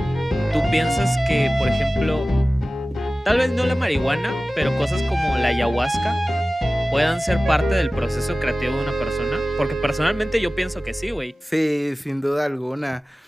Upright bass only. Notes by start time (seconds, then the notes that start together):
Already playing: F1
0.31 G#1
0.64 A#1
0.97 B1
1.30 C2
1.62 G1
1.96 A#1
2.29 C2
2.63 C#2
3.29 F2
3.95 A#1
4.61 C2
5.28 C#2
5.94 F2
6.61 A#1
7.27 C2
7.92 F1